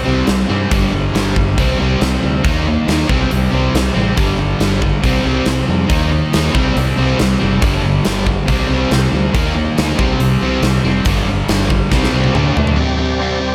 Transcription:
Already playing: C3 G3 C4
0.05 C2 C3 G3 C4
0.26 C2 C3 G3, snare, open hi-hat
0.48 G2 C3 G3 C4
0.52 C3
0.71 G1 G2 D3 G3, kick, open hi-hat
0.93 G1 G2 D3
1.14 G1 G2 D3 G3, snare, open hi-hat
1.36 G2 D3, kick
1.58 C2 C3 G3 C4, kick, open hi-hat
1.80 C2 C3 G3 C4
2.01 C2 C3 G3, snare, open hi-hat
2.23 D2 C3 G3
2.44 D#2 D#3 A#3 D#4, kick, open hi-hat
2.66 D#3 A#3
2.88 D#2 D#3 A#3 D#4, snare, open hi-hat
3.09 C2 C3 G3 C4, kick
3.31 C2 C3 G3, open hi-hat
3.51 C2 C3 G3 C4
3.74 C2 C3 G3, snare, open hi-hat
3.94 A1 C3 G3 C4
4.17 G1 G2 D3 G3, kick, open hi-hat
4.39 G1 G2 D3
4.59 G1 G2 D3 G3, snare, open hi-hat
4.82 G2 D3, kick
5.04 C2 C3 G3 C4, kick, open hi-hat
5.25 C2 C3 G3 C4
5.46 C2 C3 G3, snare, open hi-hat
5.68 F2 C3 G3
5.89 D#2 D#3 A#3 D#4, kick, open hi-hat
6.12 D#3 A#3
6.33 D#2 D#3 A#3 D#4, snare, open hi-hat
6.55 C2 C3 G3 C4, kick
6.76 C2 C3 G3, open hi-hat
6.98 C2 C3 G3 C4
7.19 C2 C3 G3, snare, open hi-hat
7.39 F#1 C3 G3 C4
7.62 G1 G2 D3 G3, kick, open hi-hat
7.84 G1 G2 D3
8.05 G1 G2 D3 G3, snare, open hi-hat
8.25 G2 D3, kick
8.29 D3
8.46 C2 C3 G3 C4, kick, open hi-hat
8.50 G3 C4
8.69 C2 C3 G3 C4
8.91 C2 C3 G3, snare, open hi-hat
9.13 D2 C3 G3
9.35 D#2 D#3 A#3 D#4, kick, open hi-hat
9.56 D#3 A#3
9.78 D2 D#3 A#3 D#4, snare, open hi-hat
9.99 C2 C3 G3 C4, kick
10.20 C2 C3 G3, open hi-hat
10.42 C2 C3 G3 C4
10.62 C2 C3 G3, snare, open hi-hat
10.84 F1 C3 G3 C4
11.05 G1 G2 D3 G3, kick, open hi-hat
11.25 G1 G2 D3
11.48 G1 G2 D3 G3, snare, open hi-hat
11.70 G2 D3, kick
11.92 C2 C3 G3 C4, kick, snare
12.04 snare
12.13 C2 C3 G3 C4
12.24 high tom
12.34 D2 D3 A3 D4, mid tom
12.56 D2 D3 A3, floor tom
12.67 floor tom
12.76 C3 G3 C4 G4 D5
12.80 C4
12.99 C3 G3 C4
13.20 C3 G3 C4
13.40 C3 G3 C4

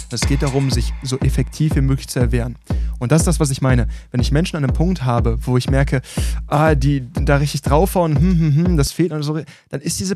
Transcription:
0.11 open hi-hat, cabasa
0.22 finger snap, kick, cabasa
0.47 open hi-hat, cabasa
0.60 cabasa
0.72 kick
1.22 kick
1.71 kick
2.21 kick
2.70 kick
3.20 kick
3.70 kick
4.19 kick
4.69 kick
5.18 kick
5.68 kick
6.17 kick
6.67 kick
7.17 kick
7.66 kick
8.16 kick
8.65 kick

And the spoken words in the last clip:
Es geht darum, sich so effektiv wie möglich zu erwehren. Und das ist das, was ich meine. Wenn ich Menschen an einem Punkt habe, wo ich merke, ah, die da richtig draufhauen, hm, hm, hm, das fehlt und so, dann ist diese